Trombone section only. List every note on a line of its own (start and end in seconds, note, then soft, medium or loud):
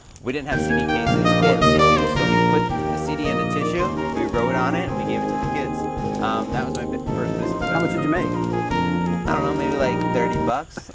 0.52 2.48 D#3 medium
0.52 2.48 A#3 medium
2.70 4.84 D#3 medium
2.70 3.75 A#3 medium
3.79 4.88 C#4 medium
4.88 7.03 D#3 medium
4.88 7.03 C4 medium
7.06 9.08 F3 medium
7.06 8.16 D#4 medium
8.15 9.08 D4 medium
9.25 10.50 G3 medium
9.25 10.50 D#4 medium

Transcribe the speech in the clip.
We didn't have CD cases. We had tissues, so we put a CD in a tissue. We wrote on it, and we gave it to the kids. Um, that was my bi- first business venture. How much did you make? I don't know, maybe like thirty bucks.